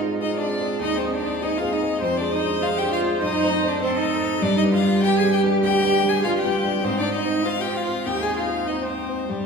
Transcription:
Already playing: cello D#4, viola F4
0.00 grand piano G#3 C4 G#4
0.20 grand piano G#3 C4 G#4, cello D#4, violin D#4 D#5
0.36 grand piano G#3, cello D4, violin D4 D5
0.40 grand piano C4 G#4
0.60 grand piano G#3 C4 G#4
0.80 grand piano D#2, viola D#4, violin D#4 D#5, cello D#4
0.96 violin C4 C5, cello C4
1.02 grand piano G#3 C4 G#4
1.12 cello D4, violin D4 D5
1.22 grand piano G#3 C4 G#4
1.41 grand piano G#3 C4 G#4, cello D#4, violin D#4 D#5, viola G#4
1.57 cello F4, violin F4 F5
1.61 grand piano G#3 C4 G#4
1.72 cello D#4, violin D#4 D#5
1.82 grand piano G#3 C4 G#4
2.02 grand piano F2, cello C4, violin C4 C5, viola C5
2.17 cello D4, violin D4 D5
2.21 grand piano G#3 D4 G#4
2.31 cello D#4, violin D#4 D#5
2.41 grand piano G#3 D4 G#4
2.61 grand piano G#3 D4 G#4, cello F4, violin F4 F5
2.77 cello G4, violin G4 G5
2.82 grand piano G#3 D4 G#4
2.91 cello F4, violin F4 F5
3.02 grand piano G#3 D4 G#4
3.22 grand piano F#2, cello D#4, violin D#4 D#5
3.42 grand piano A3 C4 C5
3.62 grand piano A3 C4 C5
3.67 cello D4, violin D4 D5
3.81 grand piano A3 C4 C5, cello C4, violin C4 C5, viola A4
3.96 cello D#4, violin D#4 D#5
4.02 grand piano A3 C4 C5
4.22 grand piano A3 C4 C5
4.41 grand piano G2, cello D4, violin D4 D5, viola G4
4.56 cello D#4, violin D#4 D#5
4.63 grand piano G3 D4 B4
4.72 cello F4, violin F4 F5
4.83 grand piano G3 D4 B4
5.03 grand piano G3 D4 B4, cello G4, violin G4 G5
5.18 cello G#4, violin G#4 G#5
5.23 grand piano G3 D4 B4
5.32 cello G4, violin G4 G5
5.43 grand piano G3 D4 B4
5.62 grand piano D2, cello G4, violin G4 G5
5.83 grand piano G3 D4 B4
6.04 grand piano G3 D4 B4
6.08 cello G#4, violin G#4 G#5
6.23 grand piano G3 D4 B4, viola F4, cello F4, violin F4 F5
6.38 cello G4, violin G4 G5
6.44 grand piano G3 D4 B4
6.64 grand piano G3 D4 B4
6.83 grand piano G#2, cello C4, violin C4 C5, viola D#4
6.99 cello D4, violin D4 D5
7.05 grand piano C4 C5
7.14 violin D#4 D#5, cello D#4
7.25 grand piano C4 C5
7.45 grand piano C4 C5, cello F4, viola F4, violin F4 F5
7.60 cello G4, violin G4 G5
7.66 grand piano C4 C5
7.75 cello F4, violin F4 F5
7.86 grand piano C4 C5
8.05 grand piano D#2, viola D#4, cello G4, violin G4 G5
8.21 cello G#4, violin G#4 G#5
8.27 grand piano C4 C5
8.36 cello F4, violin F4 F5
8.48 grand piano C4 C5
8.66 grand piano C4 C5, cello D#4, violin D#4 D#5
8.82 violin C4 C5, cello C4
9.08 grand piano C4 C5
9.29 grand piano G2, cello G3, violin G3 G4, viola G4

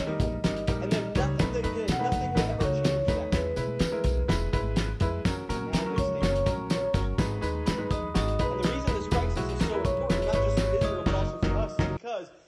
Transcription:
Already playing: upright bass D#3
0.00 vibraphone D#5
0.07 grand piano G3 D#4 A#4, muted conga, high conga
0.20 upright bass A#1, vibraphone D#5, kick, closed hi-hat, tambourine, low conga
0.32 low conga
0.44 upright bass G1, grand piano G3 D#4 A#4, snare, closed hi-hat, tambourine
0.56 closed hi-hat, muted conga
0.67 upright bass A#1, grand piano G3 D#4 A#4, kick, closed hi-hat, tambourine
0.80 high conga
0.91 snare, closed hi-hat, tambourine, muted conga
1.04 muted conga
1.15 upright bass C#2, grand piano G3 D#4 C#5, kick, snare, closed hi-hat, tambourine, high conga, low conga
1.39 upright bass B1, grand piano A3 D#4 B4, kick, snare, closed hi-hat, tambourine
1.63 upright bass F#2, grand piano A3 D#4 B4, closed hi-hat, tambourine
1.77 high conga
1.88 upright bass B2, vibraphone F#5, snare, closed hi-hat, tambourine, muted conga
1.99 grand piano A3 D#4 B4, high conga
2.12 upright bass F#1, kick, closed hi-hat, tambourine, low conga
2.24 low conga
2.35 upright bass A1, grand piano A3 D#4 B4, vibraphone D#5, snare, closed hi-hat, tambourine, muted conga
2.60 upright bass C#2, grand piano A3 D#4 F#4, vibraphone C#5, kick, closed hi-hat, tambourine
2.72 high conga
2.83 snare, closed hi-hat, tambourine, muted conga
3.07 upright bass D#2, grand piano A3 D#4 B4, kick, snare, closed hi-hat, tambourine, high conga, low conga
3.32 upright bass E2, grand piano G#3 E4 B4, vibraphone B4, kick, snare, closed hi-hat, tambourine, muted conga
3.44 muted conga
3.56 upright bass B2, grand piano G#3 E4 B4, closed hi-hat, tambourine
3.68 high conga
3.79 upright bass E3, snare, closed hi-hat, tambourine
3.92 grand piano G#3 E4 A#4, muted conga, high conga
4.04 upright bass B1, kick, closed hi-hat, tambourine, low conga
4.17 low conga
4.28 upright bass E1, grand piano G#3 E4 B4, kick, snare, closed hi-hat, tambourine, muted conga
4.41 muted conga
4.53 upright bass G#1, grand piano G#3 E4 B4, kick, closed hi-hat, tambourine, high conga
4.64 high conga
4.76 snare, closed hi-hat, tambourine
4.88 muted conga
5.00 upright bass F2, grand piano G#3 E4 B4, kick, closed hi-hat, tambourine, high conga, low conga
5.25 upright bass F#2, grand piano F#3 C#4 A#4, kick, snare, closed hi-hat, tambourine
5.38 muted conga
5.49 upright bass A#2, grand piano F#3 C#4 A#4, closed hi-hat, tambourine
5.61 high conga
5.73 upright bass F#3, vibraphone A#4, glockenspiel A#5, snare, closed hi-hat, tambourine, muted conga
5.84 grand piano F#3 C#4 A#4, high conga
5.96 upright bass C#2, vibraphone C#5, glockenspiel C#6, kick, closed hi-hat, tambourine, low conga
6.09 low conga
6.21 upright bass F#1, grand piano F#3 C#4 A#4, vibraphone C#5, glockenspiel C#6, snare, closed hi-hat, tambourine
6.36 closed hi-hat
6.46 grand piano F#3 C#4 A#4, vibraphone A#4, glockenspiel A#5, kick, closed hi-hat, tambourine
6.58 high conga
6.70 vibraphone C#5, glockenspiel C#6, snare, closed hi-hat, tambourine, muted conga
6.94 upright bass G1, grand piano F#3 C#4 A#4, kick, snare, closed hi-hat, tambourine, high conga, low conga
7.18 upright bass G#1, grand piano G#3 D#4 B4, kick, snare, closed hi-hat, tambourine
7.31 muted conga
7.41 upright bass D#2, grand piano G#3 D#4 B4, closed hi-hat, tambourine
7.55 high conga
7.66 upright bass G#2, vibraphone B4, glockenspiel B5, snare, closed hi-hat, tambourine
7.78 grand piano G#3 D#4 B4, muted conga, high conga
7.91 upright bass D#2, vibraphone D#5, glockenspiel D#6, kick, closed hi-hat, tambourine, low conga
8.03 low conga
8.14 upright bass G#1, grand piano G#3 D#4 F#4, vibraphone D#5, glockenspiel D#6, snare, closed hi-hat, tambourine
8.28 closed hi-hat, muted conga
8.39 upright bass B1, grand piano G#3 D#4 B4, vibraphone B4, glockenspiel B5, kick, closed hi-hat, tambourine
8.51 high conga
8.63 vibraphone D#5, glockenspiel D#6, snare, closed hi-hat, tambourine, muted conga
8.76 muted conga
8.87 upright bass D#1, grand piano G#3 D#4 B4, kick, snare, closed hi-hat, tambourine, high conga, low conga
9.11 upright bass E1, grand piano G#3 E4 B4, kick, snare, closed hi-hat, tambourine
9.25 muted conga
9.35 upright bass B1, grand piano G#3 E4 F#4, closed hi-hat, tambourine
9.49 closed hi-hat, high conga
9.60 upright bass E2, vibraphone A#4, glockenspiel A#5, snare, closed hi-hat, tambourine
9.73 grand piano G#3 E4 B4, high conga
9.85 upright bass B1, vibraphone C#5, glockenspiel C#6, kick, closed hi-hat, tambourine, low conga
9.97 low conga
10.10 upright bass E1, grand piano G#3 E4 B4, snare, closed hi-hat, tambourine, muted conga
10.22 closed hi-hat, muted conga
10.33 upright bass G#1, grand piano G#3 E4 B4, vibraphone C#5, glockenspiel C#6, kick, closed hi-hat, tambourine
10.46 high conga
10.57 snare, closed hi-hat, tambourine
10.71 muted conga
10.81 upright bass F1, grand piano G#3 E4 C#5, vibraphone D#5, glockenspiel D#6, kick, snare, closed hi-hat, tambourine, high conga, low conga
11.06 upright bass F#1, grand piano F#3 D#4 A#4, kick, snare, crash
11.43 upright bass F#1, grand piano F#3 D#4 A#4, kick, snare
11.79 upright bass F#1, grand piano F#3 D#4 A#4, kick, snare

